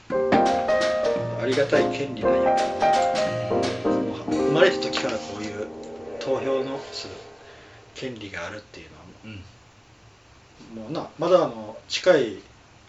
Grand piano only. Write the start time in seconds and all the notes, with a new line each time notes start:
0.12 G4 C5
0.34 G3 A#3 C4 F4 D#5 G5
0.46 C5 F5
0.68 C5 D#5
1.03 A#4 D5
1.73 G#3 C4 D4 F4
2.22 G3 A#3 C4 F4 G4 C5
2.46 D#5 G5
2.59 C5 D#5
2.82 D#5 G5
2.96 C5 F5
3.18 C5 D#5
3.50 G3 A#3 C4 F4
3.84 G3 A#3 C4 D#4
4.28 D#2 D#3
4.35 C4 G4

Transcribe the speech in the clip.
ありがたい権利なんやけどな。うん。もう生まれた時からこういう投票のする権利があるっていうのはうんもうなまだあの近い